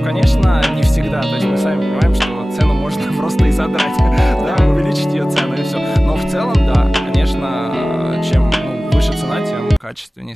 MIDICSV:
0, 0, Header, 1, 5, 480
1, 0, Start_track
1, 0, Tempo, 789474
1, 865, Time_signature, 4, 2, 24, 8
1, 5937, End_track
2, 0, Start_track
2, 0, Title_t, "Ambient pad"
2, 0, Program_c, 0, 92
2, 0, Note_on_c, 0, 73, 74
2, 0, Note_on_c, 0, 75, 74
2, 0, Note_on_c, 0, 82, 76
2, 843, Note_off_c, 0, 75, 0
2, 843, Note_off_c, 0, 82, 0
2, 844, Note_off_c, 0, 73, 0
2, 864, Note_on_c, 0, 81, 73
2, 866, Note_on_c, 0, 69, 80
2, 2765, Note_off_c, 0, 81, 0
2, 2766, Note_off_c, 0, 69, 0
2, 2787, Note_on_c, 0, 76, 72
2, 2788, Note_on_c, 0, 69, 84
2, 2788, Note_on_c, 0, 81, 87
2, 4686, Note_off_c, 0, 76, 0
2, 4687, Note_off_c, 0, 69, 0
2, 4687, Note_off_c, 0, 81, 0
2, 4701, Note_on_c, 0, 75, 78
2, 4702, Note_on_c, 0, 68, 81
2, 4702, Note_on_c, 0, 87, 88
2, 5937, Note_off_c, 0, 68, 0
2, 5937, Note_off_c, 0, 75, 0
2, 5937, Note_off_c, 0, 87, 0
2, 5937, End_track
3, 0, Start_track
3, 0, Title_t, "Tine electric piano"
3, 0, Program_c, 1, 4
3, 0, Control_c, 1, 64, 127
3, 0, Note_on_c, 1, 47, 74
3, 0, Note_on_c, 1, 59, 68
3, 0, Note_on_c, 1, 63, 67
3, 0, Note_on_c, 1, 70, 67
3, 0, Note_on_c, 1, 73, 78
3, 833, Note_off_c, 1, 47, 0
3, 837, Note_off_c, 1, 59, 0
3, 841, Note_off_c, 1, 63, 0
3, 846, Note_off_c, 1, 70, 0
3, 847, Note_on_c, 1, 55, 77
3, 850, Note_off_c, 1, 73, 0
3, 856, Note_on_c, 1, 62, 68
3, 864, Note_on_c, 1, 66, 70
3, 873, Control_c, 1, 64, 0
3, 873, Note_on_c, 1, 69, 71
3, 881, Note_on_c, 1, 71, 82
3, 962, Control_c, 1, 64, 127
3, 2031, Note_off_c, 1, 55, 0
3, 2036, Note_off_c, 1, 62, 0
3, 2040, Note_off_c, 1, 66, 0
3, 2045, Note_off_c, 1, 69, 0
3, 2049, Note_off_c, 1, 71, 0
3, 2059, Note_on_c, 1, 55, 56
3, 2063, Note_on_c, 1, 62, 50
3, 2067, Note_on_c, 1, 54, 53
3, 2072, Note_on_c, 1, 69, 51
3, 2077, Note_on_c, 1, 71, 63
3, 2306, Note_on_c, 1, 78, 71
3, 2306, Note_on_c, 1, 83, 64
3, 2308, Note_off_c, 1, 69, 0
3, 2311, Note_off_c, 1, 71, 0
3, 2419, Note_off_c, 1, 83, 0
3, 2421, Note_off_c, 1, 78, 0
3, 2426, Note_on_c, 1, 81, 70
3, 2430, Note_on_c, 1, 76, 56
3, 2539, Note_off_c, 1, 81, 0
3, 2541, Note_off_c, 1, 76, 0
3, 2545, Note_on_c, 1, 78, 65
3, 2545, Note_on_c, 1, 79, 66
3, 2549, Note_on_c, 1, 73, 57
3, 2659, Note_off_c, 1, 78, 0
3, 2661, Note_off_c, 1, 73, 0
3, 2666, Note_on_c, 1, 74, 55
3, 2669, Note_on_c, 1, 69, 47
3, 2765, Note_on_c, 1, 50, 78
3, 2767, Note_off_c, 1, 62, 0
3, 2768, Note_off_c, 1, 79, 0
3, 2775, Note_on_c, 1, 62, 66
3, 2782, Note_off_c, 1, 55, 0
3, 2783, Note_on_c, 1, 64, 73
3, 2786, Note_off_c, 1, 54, 0
3, 2791, Note_on_c, 1, 66, 68
3, 2792, Control_c, 1, 64, 0
3, 2800, Note_on_c, 1, 73, 85
3, 2893, Note_off_c, 1, 74, 0
3, 2895, Note_off_c, 1, 69, 0
3, 2910, Control_c, 1, 64, 127
3, 4671, Note_off_c, 1, 50, 0
3, 4675, Note_off_c, 1, 62, 0
3, 4680, Note_off_c, 1, 64, 0
3, 4684, Note_off_c, 1, 66, 0
3, 4688, Note_off_c, 1, 73, 0
3, 4688, Note_on_c, 1, 52, 74
3, 4697, Note_on_c, 1, 59, 66
3, 4705, Note_on_c, 1, 66, 72
3, 4711, Control_c, 1, 64, 0
3, 4714, Note_on_c, 1, 68, 66
3, 4722, Note_on_c, 1, 75, 82
3, 4819, Control_c, 1, 64, 127
3, 5937, Note_off_c, 1, 52, 0
3, 5937, Note_off_c, 1, 59, 0
3, 5937, Note_off_c, 1, 66, 0
3, 5937, Note_off_c, 1, 68, 0
3, 5937, Note_off_c, 1, 75, 0
3, 5937, End_track
4, 0, Start_track
4, 0, Title_t, "Clean electric guitar"
4, 0, Program_c, 2, 27
4, 0, Note_on_c, 2, 47, 77
4, 0, Note_on_c, 2, 51, 70
4, 0, Note_on_c, 2, 58, 59
4, 0, Note_on_c, 2, 61, 62
4, 137, Note_off_c, 2, 58, 0
4, 144, Note_on_c, 2, 58, 60
4, 377, Note_off_c, 2, 51, 0
4, 384, Note_on_c, 2, 51, 57
4, 622, Note_off_c, 2, 58, 0
4, 625, Note_on_c, 2, 56, 56
4, 743, Note_off_c, 2, 56, 0
4, 743, Note_on_c, 2, 58, 47
4, 861, Note_off_c, 2, 51, 0
4, 863, Note_on_c, 2, 55, 80
4, 864, Note_off_c, 2, 47, 0
4, 912, Note_off_c, 2, 58, 0
4, 912, Note_off_c, 2, 61, 0
4, 1104, Note_on_c, 2, 59, 57
4, 1342, Note_on_c, 2, 66, 56
4, 1585, Note_on_c, 2, 69, 62
4, 1816, Note_off_c, 2, 59, 0
4, 1823, Note_on_c, 2, 59, 64
4, 2061, Note_off_c, 2, 66, 0
4, 2064, Note_on_c, 2, 66, 62
4, 2297, Note_off_c, 2, 59, 0
4, 2304, Note_on_c, 2, 59, 58
4, 2543, Note_off_c, 2, 66, 0
4, 2545, Note_on_c, 2, 66, 55
4, 2784, Note_off_c, 2, 55, 0
4, 2785, Note_on_c, 2, 50, 79
4, 2832, Note_off_c, 2, 59, 0
4, 3024, Note_on_c, 2, 54, 58
4, 3266, Note_on_c, 2, 59, 56
4, 3284, Note_off_c, 2, 69, 0
4, 3385, Note_off_c, 2, 59, 0
4, 3385, Note_on_c, 2, 61, 53
4, 3501, Note_off_c, 2, 66, 0
4, 3503, Note_on_c, 2, 64, 67
4, 3740, Note_off_c, 2, 54, 0
4, 3743, Note_on_c, 2, 54, 66
4, 3975, Note_off_c, 2, 61, 0
4, 3983, Note_on_c, 2, 61, 61
4, 4218, Note_off_c, 2, 54, 0
4, 4221, Note_on_c, 2, 54, 62
4, 4456, Note_off_c, 2, 61, 0
4, 4463, Note_on_c, 2, 61, 57
4, 4700, Note_off_c, 2, 54, 0
4, 4702, Note_on_c, 2, 52, 78
4, 4705, Note_off_c, 2, 50, 0
4, 4752, Note_off_c, 2, 61, 0
4, 4942, Note_on_c, 2, 56, 57
4, 5180, Note_off_c, 2, 64, 0
4, 5183, Note_on_c, 2, 63, 58
4, 5423, Note_on_c, 2, 64, 62
4, 5545, Note_off_c, 2, 64, 0
4, 5545, Note_on_c, 2, 66, 53
4, 5656, Note_off_c, 2, 56, 0
4, 5664, Note_on_c, 2, 56, 65
4, 5900, Note_off_c, 2, 63, 0
4, 5902, Note_on_c, 2, 63, 58
4, 5937, Note_off_c, 2, 52, 0
4, 5937, Note_off_c, 2, 56, 0
4, 5937, Note_off_c, 2, 63, 0
4, 5937, Note_off_c, 2, 66, 0
4, 5937, End_track
5, 0, Start_track
5, 0, Title_t, "Drums"
5, 140, Note_on_c, 9, 36, 97
5, 201, Note_off_c, 9, 36, 0
5, 263, Note_on_c, 9, 36, 96
5, 323, Note_off_c, 9, 36, 0
5, 385, Note_on_c, 9, 39, 103
5, 446, Note_off_c, 9, 39, 0
5, 504, Note_on_c, 9, 36, 94
5, 565, Note_off_c, 9, 36, 0
5, 1226, Note_on_c, 9, 36, 88
5, 1287, Note_off_c, 9, 36, 0
5, 1345, Note_on_c, 9, 39, 105
5, 1406, Note_off_c, 9, 39, 0
5, 1586, Note_on_c, 9, 36, 87
5, 1647, Note_off_c, 9, 36, 0
5, 2061, Note_on_c, 9, 36, 96
5, 2122, Note_off_c, 9, 36, 0
5, 2306, Note_on_c, 9, 39, 100
5, 2366, Note_off_c, 9, 39, 0
5, 2424, Note_on_c, 9, 36, 100
5, 2485, Note_off_c, 9, 36, 0
5, 2541, Note_on_c, 9, 36, 91
5, 2602, Note_off_c, 9, 36, 0
5, 2785, Note_on_c, 9, 36, 98
5, 2846, Note_off_c, 9, 36, 0
5, 3265, Note_on_c, 9, 39, 106
5, 3326, Note_off_c, 9, 39, 0
5, 3623, Note_on_c, 9, 36, 89
5, 3683, Note_off_c, 9, 36, 0
5, 3981, Note_on_c, 9, 36, 100
5, 4041, Note_off_c, 9, 36, 0
5, 4103, Note_on_c, 9, 36, 96
5, 4164, Note_off_c, 9, 36, 0
5, 4225, Note_on_c, 9, 39, 106
5, 4286, Note_off_c, 9, 39, 0
5, 4344, Note_on_c, 9, 36, 94
5, 4405, Note_off_c, 9, 36, 0
5, 5066, Note_on_c, 9, 36, 91
5, 5127, Note_off_c, 9, 36, 0
5, 5185, Note_on_c, 9, 39, 99
5, 5246, Note_off_c, 9, 39, 0
5, 5425, Note_on_c, 9, 36, 87
5, 5486, Note_off_c, 9, 36, 0
5, 5901, Note_on_c, 9, 36, 99
5, 5937, Note_off_c, 9, 36, 0
5, 5937, End_track
0, 0, End_of_file